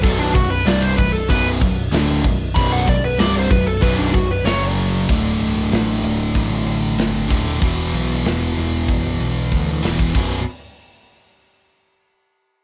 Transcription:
<<
  \new Staff \with { instrumentName = "Lead electric guitar" } { \time 4/4 \key b \phrygian \tempo 4 = 95 a'16 d'16 fis'16 b'16 d''16 c''16 b'16 a'16 b'8 r4. | b''16 fis''16 d''16 b'16 d''16 c''16 b'16 a'16 b'16 d'16 fis'16 b'16 cis''8 r8 | r1 | r1 |
r1 | }
  \new Staff \with { instrumentName = "Distorted electric guitar" } { \clef bass \time 4/4 \key b \phrygian <b,, fis, b,>8 <b,, fis,>8 <c, g, c>8 <b,, fis,>8 <b,, fis, b,>8 <b,, fis,>8 <d, a, d>8 <b,, fis,>8 | <b,, fis, b,>8 <b,, fis,>8 <c, g, c>8 <b,, fis,>8 <b,, fis, b,>8 <b,, fis,>8 <fis, cis fis>4 | <d, a, d>2.~ <d, a, d>8 <d, a, d>8 | <e, b, e>2.~ <e, b, e>8 <e, b, e>8 |
<b,, fis, b,>8 r2. r8 | }
  \new Staff \with { instrumentName = "Distorted electric guitar" } { \clef bass \time 4/4 \key b \phrygian <b,, fis, b,>8 <b,, fis,>8 <c, g, c>8 <b,, fis,>8 <b,, fis, b,>8 <b,, fis,>8 <d, a, d>8 <b,, fis,>8 | <b,, fis, b,>8 <b,, fis,>8 <c, g, c>8 <b,, fis,>8 <b,, fis, b,>8 <b,, fis,>8 <fis, cis fis>4 | <d, a, d>2.~ <d, a, d>8 <d, a, d>8 | <e, b, e>2.~ <e, b, e>8 <e, b, e>8 |
<b,, fis, b,>8 r2. r8 | }
  \new Staff \with { instrumentName = "Overdriven electric guitar" } { \clef bass \time 4/4 \key b \phrygian <b,, fis, b,>8 <b,, fis,>8 <c, g, c>8 <b,, fis,>8 <b,, fis, b,>8 <b,, fis,>8 <d, a, d>8 <b,, fis,>8 | <b,, fis, b,>8 <b,, fis,>8 <c, g, c>8 <b,, fis,>8 <b,, fis, b,>8 <b,, fis,>8 <fis, cis fis>4 | r1 | r1 |
r1 | }
  \new Staff \with { instrumentName = "Picked electric bass" } { \clef bass \time 4/4 \key b \phrygian b,,,8 b,,,8 c,,8 b,,,8 b,,,8 b,,,8 d,,8 b,,,8 | b,,,8 b,,,8 c,,8 b,,,8 b,,,8 b,,,8 fis,,4 | d,,8 c,,8 a,,8 d,,8 a,,4 g,,8 dis,,8 | e,,8 b,,8 e,,8 e,,8 b,,,8 b,,8 d,8 e,,8 |
b,,,8 r2. r8 | }
  \new DrumStaff \with { instrumentName = "Drums" } \drummode { \time 4/4 <cymc bd>8 <cymc bd>8 <cymc sn>8 <cymc bd>8 <cymc bd>8 <cymc bd>8 <cymc sn>8 <cymc bd>8 | <cymc bd>8 <cymc bd>8 <cymc sn>8 <cymc bd>8 <cymc bd>8 <cymc bd>8 <cymc sn>8 cymc8 | <bd cymr>8 cymr8 <cymr sn>8 cymr8 <bd cymr>8 cymr8 <cymr sn>8 <bd cymr>8 | <bd cymr>8 cymr8 <cymr sn>8 cymr8 <bd cymr>8 cymr8 bd8 sn16 bd16 |
<hho bd>4 r4 r4 r4 | }
>>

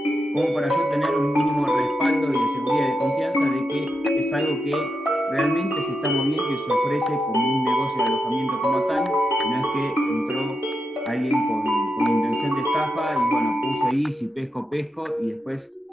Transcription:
\new Staff \with { instrumentName = "Music box" } { \time 3/4 \key d \major \tempo 4 = 91 << { r4 b''8 cis'''8 a''8 b''8~ | b''8 b''8 a''4 cis'''8. r16 | r4 d'''8 e'''8 cis'''8 d'''8~ | d'''8 d'''8 b''4 a''8 b''8 |
a''8. cis'''16 b''8. b''16 a''8 cis'''8 | d'''2 a''8 b''8 | a''8. cis'''16 b''8. b''16 a''8. a''16 | } \\ { d'8 b'8 cis''8 d''8 d'8 b'8 | cis'8 a'8 b'8 cis''8 cis'8 a'8 | e'8 fis'8 d''8 e''8 e'8 fis'8 | g'8 a'8 b'8 g''8 g'8 a'8 |
g'8 a'8 cis''8 g''8 g'8 a'8 | d'8 fis'8 a'8 d''8 d'8 fis'8 | d'8 fis'8 a'8 d''8 d'8 fis'8 | } >> }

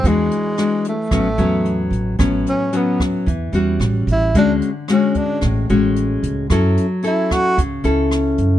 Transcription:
<<
  \new Staff \with { instrumentName = "Tenor saxophone" } { \time 4/4 \key a \major \tempo 4 = 111 gis4. a2 r8 | r8 cis'8 b8 r2 e'8 | d'8 r8 cis'8 d'8 r2 | r4 e'8 fis'8 r2 | }
  \new Staff \with { instrumentName = "Nylon-string guitar" } { \time 4/4 \key a \major << { <gis d' fis'>4 <gis d' fis'>8 r8 <fis b cis'>8 <fis b cis'>4. | <fis b cis'>4 <fis b cis'>4 r8 <g cis' fis'>4. | <gis cis' fis'>8 r8 <gis cis' fis'>4. <gis cis' fis'>4. | <cis' e' a'>8 r8 <cis' e' a'>4 r8 <cis' e' a'>4. | } \\ { e2 a,2 | a,2 e4 r4 | d2 a,2 | fis2 cis2 | } >> }
  \new Staff \with { instrumentName = "Upright bass" } { \clef bass \time 4/4 \key a \major e,8 r4. a,,8 e,4 a,,8 | a,,8 r4. e,8 e,8 a,,8 a,,8 | d,8 r4. a,,8 a,,4 cis,8 | fis,8 r4. cis,8 cis,4 fis,8 | }
  \new DrumStaff \with { instrumentName = "Drums" } \drummode { \time 4/4 <hh bd>8 hh8 <hh ss>8 hh8 <hh bd ss>8 hh8 hh8 hh8 | <hh bd ss>8 hh8 hh8 <hh bd ss>8 <hh bd>8 hh8 <hh ss>8 hh8 | <hh bd>8 hh8 <hh ss>8 <hh bd>8 <hh bd ss>8 hh8 hh8 hh8 | <hh bd ss>8 hh8 hh8 <hh bd ss>8 <hh bd>8 hh8 <hh ss>8 hh8 | }
>>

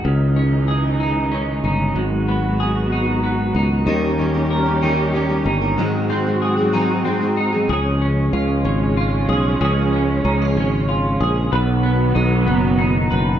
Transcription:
<<
  \new Staff \with { instrumentName = "Clean electric guitar" } { \time 6/8 \key cis \dorian \tempo 4. = 63 cis8 cis'8 gis'8 dis'8 cis'8 dis'8 | gis,8 b8 gis'8 dis'8 b8 dis'8 | dis8 cis'8 ais'8 dis'8 cis'8 dis'8 | gis,8 bis8 gis'8 dis'8 bis8 dis'8 |
\key cis \mixolydian <cis gis'>8 cis'8 eis'8 cis'8 eis'8 gis'8 | <cis gis'>8 cis'8 dis'16 eis'16 cis'8 eis'8 gis'8 | <b, b'>8 b8 dis'8 b8 dis'8 b'8 | }
  \new Staff \with { instrumentName = "Steel-string acoustic guitar" } { \time 6/8 \key cis \dorian r2. | r2. | <dis g cis' dis' ais'>8 <g cis' dis' ais'>16 <cis' dis' ais'>8 <cis' dis' ais'>16 <dis g cis' dis' ais'>8 <g cis' dis' ais'>16 <cis' dis' ais'>8 <cis' dis' ais'>16 | <gis, dis fis bis dis' gis'>8 <fis bis dis' gis'>16 <fis bis dis' gis'>8 <fis bis dis' gis'>16 <gis, dis fis bis dis' gis'>8 <fis bis dis' gis'>16 <fis bis dis' gis'>8 <fis bis dis' gis'>16 |
\key cis \mixolydian r2. | r2. | r2. | }
  \new Staff \with { instrumentName = "String section" } { \clef bass \time 6/8 \key cis \dorian << { <dis e gis dis'>2. | <fis b fis'>2. | <g ais cis' g'>2. | <fis gis bis fis'>2. |
\key cis \mixolydian <eis gis cis'>2.~ | <eis gis cis'>2. | <dis fis b>2. | } \\ { cis2. | dis2.~ | dis2.~ | dis2. |
r2. | r2. | r2. | } >> }
  \new Staff \with { instrumentName = "Fretless electric bass" } { \clef bass \time 6/8 \key cis \dorian cis,2~ cis,8 g,,8 | gis,,2~ gis,,8 cis,8 | dis,2~ dis,8 g,,8 | r2. |
\key cis \mixolydian cis,4 cis,8 gis,,4 b,,8 | cis,4 cis,8 gis,,4 ais,,8 | b,,4 b,,8 fis,,4 fis,,8 | }
>>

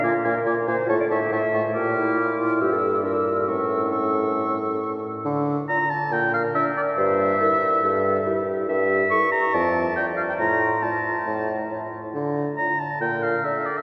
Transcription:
<<
  \new Staff \with { instrumentName = "Flute" } { \time 4/4 \key d \minor \tempo 4 = 139 d'''8 d'''8 d'''8 d'''8 cis'''8 cis'''8 cis'''8 cis'''8 | f'''2 e'''4 e'''4 | e'''4 e'''2~ e'''8 r8 | r4 d''4 r4 d''4 |
r4 bes'4 r4 bes'4 | r4 a'4 r4 d''4 | r4 d''4 r4 cis''4 | r4 d''4 r4 d''4 | }
  \new Staff \with { instrumentName = "Oboe" } { \time 4/4 \key d \minor aes''8 aes''8 aes''8 aes''8 a''8 a''8 a''8 a''8 | d'''2 e'''4 e'''4 | cis'''4 cis'''2~ cis'''8 r8 | r4 bes''8 a''8 g''8 f''8 e''8 d''16 e''16~ |
e''2.~ e''8 r8 | r4 cis'''8 bes''8 a''4 g''8 f''16 g''16 | bes''4 a''2 r4 | r4 bes''8 a''8 g''8 f''8 e''8 d''16 e''16 | }
  \new Staff \with { instrumentName = "Clarinet" } { \time 4/4 \key d \minor r8 bes'4 c''8 cis''16 d''16 e''8 e''4 | r8 e'4 f'8 g'16 a'8. bes'4 | bes'4 a'2 r4 | r2 bes'4 d''4 |
c''4 bes'4 a'4 g'4 | e''2 d''2 | f'2.~ f'8 r8 | r2 bes'4 a'4 | }
  \new Staff \with { instrumentName = "French horn" } { \time 4/4 \key d \minor f'2 a'2 | g'4 f'4 e'4 d'4 | cis'2.~ cis'8 r8 | r4 f'4 r4 d'4 |
r4 e'4 r4 e'4 | r4 e'4 r4 f'4 | r4 f'4 r4 e'4 | r4 f'4 r4 d'4 | }
  \new Staff \with { instrumentName = "Bassoon" } { \clef bass \time 4/4 \key d \minor bes,8 bes,8 bes,8 bes,8 a,8 a,8 a,8 a,8 | bes,2 g,2 | a,2.~ a,8 r8 | d4 r4 bes,4 r4 |
g,4 r4 g,4 r4 | g,4 r4 f,4 r4 | a,4 r4 a,4 r4 | d4 r4 bes,4 r4 | }
>>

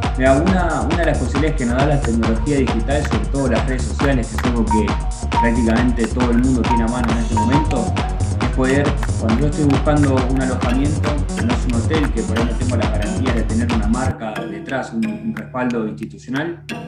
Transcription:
<<
  \new Staff \with { instrumentName = "Acid bass" } { \clef bass \time 4/4 \key d \lydian \tempo 4 = 136 r1 | r1 | r1 | r1 |
fis,16 a16 gis,16 fis,16 cis16 fis,16 fis16 fis,16 cis16 fis,16 gis,8 fis,16 r16 fis16 fis16 | fis,16 a16 gis,16 fis,16 cis16 fis,16 fis16 fis,16 cis16 fis,16 gis,8 fis,16 r16 fis16 fis16 | fis,16 a16 gis,16 fis,16 cis16 fis,16 fis16 fis,16 cis16 fis,16 gis,8 fis,16 r16 fis16 fis16 | fis,16 a16 gis,16 fis,16 cis16 fis,16 fis16 fis,16 cis16 fis,16 eis,16 r16 fis16 fis,,16 fis16 fis,16 | }
  \new Staff \with { instrumentName = "Analog synth bass" } { \clef bass \time 4/4 \key d \lydian r8 d,16 d,16 r16 d,16 r16 d,16 r8 d,16 d,16 r16 a,,16 r16 d,16 | r8 d,16 d,16 r16 d,16 r16 d,16 r8 d,16 d,16 r16 a,,16 r16 d,16 | r8 d,16 d,16 r16 d,16 r16 d,16 r8 d,16 d,16 r16 a,,16 r16 d,16 | r8 d,16 d,16 r16 d,16 r16 d,16 r8 d,16 d,16 r16 d,16 r16 bis,,16 |
r8 fis,16 fis,16 r16 fis,16 r16 fis,16 r8 fis,16 fis,16 r16 cis,16 r16 fis,16 | r8 fis,16 fis,16 r16 fis,16 r16 fis,16 r8 fis,16 fis,16 r16 cis,16 r16 fis,16 | r8 fis,16 fis,16 r16 fis,16 r16 fis,16 r8 fis,16 fis,16 r16 cis,16 r16 fis,16 | r8 fis,16 fis,16 r16 fis,16 r16 fis,16 r8 fis,16 fis,16 r16 cis,16 r16 fis,16 | }
  \new DrumStaff \with { instrumentName = "Drums" } \drummode { \time 4/4 <hc hh bd>16 hh16 hho16 hh16 <hc hh bd>16 hh16 hho16 hh16 <hc hh bd>16 hh16 hho16 hh16 <hc hh bd>16 hh16 hho16 hh16 | <hc hh bd>16 hho16 hho16 hh16 <hc hh bd>16 hh16 hho16 hh16 <hc hh bd>16 hh16 hho16 hh16 <hc hh bd>16 hh16 hho16 hh16 | <hc hh bd>16 hh16 hho16 hh16 <hc hh bd>16 hh16 hho16 hh16 <hc hh bd>16 hh16 hho16 hh16 <hc hh bd>16 hh16 hho16 hh16 | <hc hh bd>16 hho16 hho16 hh16 <hc hh bd>16 hh16 hho16 hh16 <hc hh bd>16 hh16 hho16 hh16 <hc hh bd>16 hh16 hho16 hh16 |
<hc cymc hh bd>16 hh16 hho16 hh16 <hc hh bd>16 hh16 hho16 hh16 <hc hh bd>16 hh16 hho16 hh16 <hc hh bd>16 hh16 hho16 hh16 | <hc hh bd>16 hho16 hho16 hh16 <hc hh bd>16 hh16 hho16 hh16 <hc hh bd>16 hh16 hho16 hh16 <hc hh bd>16 hh16 hho16 hh16 | <hc hh bd>16 hh16 hho16 hh16 <hc hh bd>16 hh16 hho16 hh16 <hc hh bd>16 hh16 hho16 hh16 <hc hh bd>16 hh16 hho16 hh16 | <hc hh bd>16 hho16 hho16 hh16 <hc hh bd>16 hh16 hho16 hh16 <hc hh bd>16 hh16 hho16 hh16 <hc hh bd>16 hh16 hho16 hh16 | }
>>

